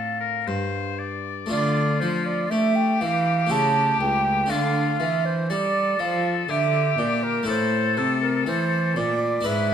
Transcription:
0.00 0.43 A2 medium
0.00 0.44 A2 soft
0.00 0.41 A3 soft
0.00 0.42 C4 soft
0.00 1.45 F4 soft
0.00 0.20 A4 medium
0.00 0.95 F5 medium
0.21 0.48 A#4 medium
0.47 1.46 G2 medium
0.47 1.46 G2 soft
0.47 1.01 C5 medium
0.99 1.50 D5 medium
1.46 2.03 D3 medium
1.46 2.50 A3 soft
1.46 3.45 D4 soft
1.46 3.46 F4 soft
1.50 1.97 D3 soft
1.50 2.47 F4 medium
1.50 2.02 D5 medium
2.00 2.50 F3 medium
2.00 2.47 F3 medium
2.00 2.27 C5 medium
2.26 2.52 D5 medium
2.50 3.02 A3 medium
2.50 2.97 A3 medium
2.50 4.52 G4 medium
2.50 2.77 E5 medium
2.76 3.02 G5 medium
3.01 3.50 E3 medium
3.01 3.47 E3 medium
3.01 3.52 F5 medium
3.47 3.99 C#3 medium
3.47 4.45 A3 soft
3.47 4.46 E4 soft
3.47 4.47 G4 soft
3.51 3.97 C#3 medium
3.51 4.00 A5 medium
4.00 4.49 C#2 medium
4.00 4.46 C#2 medium
4.00 4.51 G5 medium
4.46 4.99 D3 medium
4.46 4.96 A3 soft
4.46 7.43 D4 soft
4.46 7.43 A4 medium
4.46 5.01 F5 loud
4.51 4.96 D3 medium
4.51 5.33 F4 medium
5.00 5.52 E3 medium
5.00 5.46 E3 medium
5.00 5.27 E5 medium
5.25 5.51 C5 medium
5.50 5.96 G3 medium
5.50 5.99 G3 medium
5.50 6.51 A4 medium
5.50 6.02 D5 medium
5.99 6.45 F3 medium
5.99 6.48 F3 medium
5.99 6.27 F5 medium
6.49 6.94 D3 medium
6.49 6.98 D3 medium
6.49 7.47 G4 medium
6.49 7.00 E5 medium
6.98 7.44 A#2 medium
6.98 7.47 A#2 medium
6.98 7.25 D5 medium
7.23 7.48 A#4 medium
7.43 9.39 A3 medium
7.43 9.40 E4 medium
7.43 9.41 A4 medium
7.48 7.99 A2 medium
7.48 7.93 A2 medium
7.48 9.15 A4 medium
7.48 7.99 C5 loud
7.97 8.43 C3 medium
7.97 8.49 C3 medium
7.97 8.21 A4 medium
8.22 8.46 A#4 medium
8.46 8.92 E3 medium
8.46 8.98 E3 medium
8.46 8.99 C5 medium
8.96 9.45 A#2 medium
8.96 9.42 A#2 medium
8.96 9.48 D5 medium
9.41 9.73 D4 medium
9.41 9.73 E4 medium
9.41 9.73 B4 medium
9.45 9.73 G#2 medium
9.45 9.73 B4 medium
9.45 9.73 E5 medium

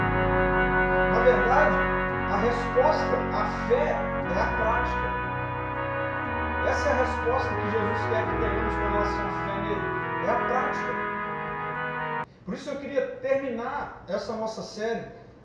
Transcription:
0.00 2.07 F#1 medium
0.00 2.07 F#2 medium
0.00 2.07 F#3 medium
0.00 2.07 B3 medium
0.00 3.14 F#4 medium
0.00 3.14 C#5 loud
2.10 4.19 F#1 medium
2.10 4.20 F#2 medium
2.10 4.20 F#3 medium
2.10 4.20 A#3 soft
2.10 4.19 C#4 soft
4.24 5.22 B1 medium
4.24 5.22 B2 medium
4.24 8.22 B3 soft
4.24 8.22 D#4 soft
4.24 5.72 B4 medium
5.25 6.23 F#2 medium
5.75 6.18 C#5 medium
6.25 7.23 D#2 medium
6.25 7.47 B4 loud
7.26 8.23 G#2 medium
7.51 7.72 G#4 medium
7.75 7.97 A#4 medium
8.01 8.22 F#4 medium
8.26 9.23 B1 medium
8.26 9.24 B2 medium
8.26 12.21 B3 soft
8.26 9.50 E4 soft
8.26 9.48 G#4 loud
9.27 10.23 E3 medium
9.52 9.73 E4 medium
9.76 9.98 F#4 medium
10.02 10.23 A#4 loud
10.27 11.23 G#3 medium
10.27 11.71 G#4 loud
11.26 12.22 D#3 medium
11.75 11.96 B4 loud
11.99 12.21 A#4 loud

